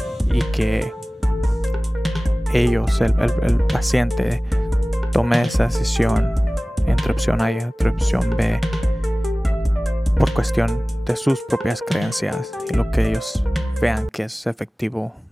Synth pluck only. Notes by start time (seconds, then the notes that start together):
0.00 C5
0.31 A#4
0.41 C5
0.61 C5
0.82 A4
1.23 A4
1.43 A#4
1.64 C5
1.95 A#4
2.05 C5
2.26 C5
2.46 A4
2.67 G4
2.88 E5
3.18 D5
3.28 C5
3.59 A#4
3.70 C5
3.90 C5
4.11 A4
4.52 A4
4.72 A#4
4.93 C5
5.24 A#4
5.34 C5
5.54 C5
5.75 A4
5.96 G4
6.16 E5
6.47 D5
6.57 C5
6.88 A#4
6.98 C5
7.19 C5
7.39 A4
7.80 A4
8.01 A#4
8.21 C5
8.52 A#4
8.63 C5
8.83 C5
9.04 A4
9.24 G4
9.45 E5
9.76 D5
9.86 C5
10.17 A#4
10.27 C5
10.48 C5
10.68 A4
11.09 A4
11.30 A#4
11.50 C5
11.81 A#4
11.91 C5
12.12 C5
12.32 A4
12.53 G4
12.73 E5
13.04 D5
13.15 C5
13.46 A#4
13.56 C5
13.76 C5
13.97 A4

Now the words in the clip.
y que ellos, el, paciente, tome esa decisión entre opción A y entre opción B por cuestión de sus propias creencias y lo que ellos vean que es efectivo